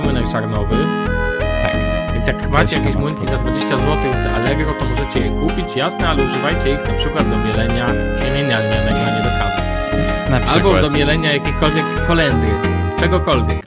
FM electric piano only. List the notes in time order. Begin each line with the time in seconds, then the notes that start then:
0.03 E3 G#3 B3 D#4 G#4
0.71 E3 G#3 B3 D#4 G#4
1.73 E3 G#3 B3 D#4 G#4
2.75 G#3 C4 D#4
3.44 G#3 C4 D#4
4.46 G#3 C4 D#4
5.15 G#3 C4 F4 G4
5.22 G#4
6.16 F3 G#3 C4 F4 G#4
7.19 F3 G#3 C4 F4 G#4
7.87 F3 G#3 C#4 D#4 G#4
8.89 F3 G#3 C#4 D#4 G#4
9.92 F3 G#3 C#4 D#4 G#4
10.94 E3 G#3 B3 D#4 G4
11.01 G#4
11.62 E3 G#3 B3 D#4 G#4
12.30 A#3 D#4 G4
12.64 A#3 D#4 F4
12.72 G4